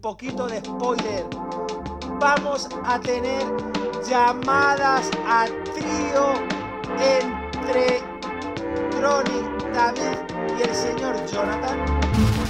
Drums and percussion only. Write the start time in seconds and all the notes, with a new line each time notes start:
0.29 kick, closed hi-hat
0.49 closed hi-hat
0.64 closed hi-hat
0.84 closed hi-hat
0.98 snare, closed hi-hat
1.17 closed hi-hat
1.32 kick, closed hi-hat
1.52 closed hi-hat
1.69 closed hi-hat
1.86 kick, closed hi-hat
2.02 closed hi-hat
2.21 closed hi-hat
2.36 snare, closed hi-hat
2.55 closed hi-hat
2.71 closed hi-hat
2.90 closed hi-hat
3.05 kick, closed hi-hat
3.25 closed hi-hat
3.40 closed hi-hat
3.59 kick, closed hi-hat
3.74 snare, closed hi-hat
3.93 closed hi-hat
4.08 closed hi-hat
4.28 closed hi-hat
4.43 kick, closed hi-hat
4.62 closed hi-hat
4.77 kick, closed hi-hat
4.97 snare, closed hi-hat
5.12 snare, closed hi-hat
5.31 closed hi-hat
5.47 closed hi-hat
5.66 closed hi-hat
5.81 kick, closed hi-hat
6.01 closed hi-hat
6.16 closed hi-hat
6.35 closed hi-hat
6.50 snare, closed hi-hat
6.84 kick, closed hi-hat
7.04 closed hi-hat
7.21 closed hi-hat
7.53 kick, closed hi-hat
7.73 closed hi-hat
7.88 snare, closed hi-hat
8.23 closed hi-hat
8.42 closed hi-hat
8.57 kick, closed hi-hat
8.76 closed hi-hat
8.92 closed hi-hat
9.11 closed hi-hat
9.26 snare, closed hi-hat
9.60 kick, closed hi-hat
9.79 closed hi-hat
9.96 closed hi-hat
10.13 kick
10.29 kick, closed hi-hat
10.49 closed hi-hat
10.64 snare, closed hi-hat
10.98 kick, closed hi-hat
11.18 closed hi-hat
11.33 kick, closed hi-hat
11.52 closed hi-hat
11.68 closed hi-hat
11.87 closed hi-hat
12.02 snare, closed hi-hat
12.36 kick, closed hi-hat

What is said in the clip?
poquito de spoiler. Vamos a tener llamadas a trío entre Droni, David y el señor Jonathan.